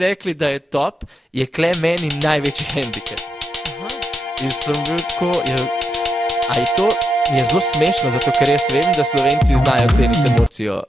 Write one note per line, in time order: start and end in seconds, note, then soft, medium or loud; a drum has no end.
1.73 10.10 F4 medium
1.73 10.46 F5 medium
1.73 closed hi-hat medium
1.97 9.41 G5 medium
1.97 closed hi-hat medium
2.10 closed hi-hat soft
2.15 10.46 A#4 medium
2.21 closed hi-hat medium
2.45 closed hi-hat medium
2.58 closed hi-hat soft
2.69 closed hi-hat medium
2.82 closed hi-hat soft
2.93 closed hi-hat medium
3.06 closed hi-hat soft
3.17 closed hi-hat medium
3.41 closed hi-hat medium
3.54 closed hi-hat soft
3.65 closed hi-hat medium
3.89 closed hi-hat medium
4.02 closed hi-hat soft
4.13 closed hi-hat medium
4.37 closed hi-hat medium
4.50 closed hi-hat soft
4.61 closed hi-hat medium
4.74 closed hi-hat soft
4.85 closed hi-hat medium
4.98 closed hi-hat soft
5.09 closed hi-hat medium
5.33 closed hi-hat medium
5.46 closed hi-hat soft
5.57 closed hi-hat medium
5.81 closed hi-hat medium
5.94 closed hi-hat soft
6.05 closed hi-hat medium
6.29 closed hi-hat medium
6.42 closed hi-hat soft
6.53 closed hi-hat medium
6.66 closed hi-hat soft
6.77 closed hi-hat medium
6.90 closed hi-hat soft
7.01 closed hi-hat medium
7.25 closed hi-hat medium
7.38 closed hi-hat soft
7.49 closed hi-hat medium
7.73 closed hi-hat medium
7.86 closed hi-hat soft
7.97 closed hi-hat medium
8.21 closed hi-hat medium
8.34 closed hi-hat soft
8.45 closed hi-hat medium
8.58 closed hi-hat soft
8.69 closed hi-hat medium
8.82 closed hi-hat soft
8.93 closed hi-hat medium
9.17 closed hi-hat medium
9.30 closed hi-hat soft
9.41 10.46 C#4 medium
9.41 kick loud
9.41 closed hi-hat medium
9.54 9.64 C3 medium
9.65 9.70 C3 medium
9.65 open hi-hat loud
9.78 9.91 A#2 medium
9.78 closed hi-hat soft
9.89 10.15 A#3 medium
9.89 kick loud
9.89 clap loud
9.89 closed hi-hat medium
10.13 10.28 C#3 medium
10.13 open hi-hat medium
10.21 10.46 G#5 medium
10.26 10.32 A#2 loud
10.26 closed hi-hat soft
10.37 10.42 A#2 medium
10.37 kick loud
10.37 closed hi-hat medium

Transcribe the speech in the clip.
rekli, da je top, je kle meni največji handicap. Aha. In sem bil tako, je, a je to je zelo smešno, zato ker jaz vem, da slovenci znajo ceniti emocijo